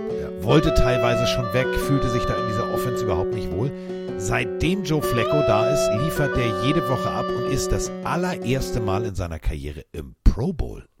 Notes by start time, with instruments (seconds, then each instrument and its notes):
0.09 steel-string acoustic guitar D2 F#3
0.49 steel-string acoustic guitar F#4, harmonica D5
0.67 steel-string acoustic guitar D2, harmonica E5
1.06 steel-string acoustic guitar F#3
1.23 steel-string acoustic guitar D2
1.42 harmonica D5
1.61 steel-string acoustic guitar F#4, harmonica B4
1.81 steel-string acoustic guitar D2 C4, harmonica D5
2.37 steel-string acoustic guitar D2 F#3
2.76 steel-string acoustic guitar F#4
2.94 steel-string acoustic guitar D2
3.32 steel-string acoustic guitar F#3
3.51 steel-string acoustic guitar D2
3.89 steel-string acoustic guitar F#4
4.08 steel-string acoustic guitar D2 C4
4.64 steel-string acoustic guitar D2 F#3
5.01 steel-string acoustic guitar F#4, harmonica D5
5.21 steel-string acoustic guitar D2, harmonica E5
5.61 steel-string acoustic guitar F#3
5.79 steel-string acoustic guitar D2
5.96 harmonica D5
6.16 steel-string acoustic guitar F#4, harmonica B4
6.34 steel-string acoustic guitar D2 C4, harmonica D5
6.90 steel-string acoustic guitar D2 F#3
7.28 steel-string acoustic guitar F#4
7.46 steel-string acoustic guitar D2
7.85 steel-string acoustic guitar F#3
8.03 steel-string acoustic guitar D2
8.42 steel-string acoustic guitar F#4
8.60 steel-string acoustic guitar D2 C4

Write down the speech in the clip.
ja. wollte teilweise schon weg, fühlte sich da in dieser Offense überhaupt nicht wohl. Seitdem Joe Flacco da ist, liefert der jede Woche ab und ist das allererste Mal in seiner Karriere im Pro Bowl.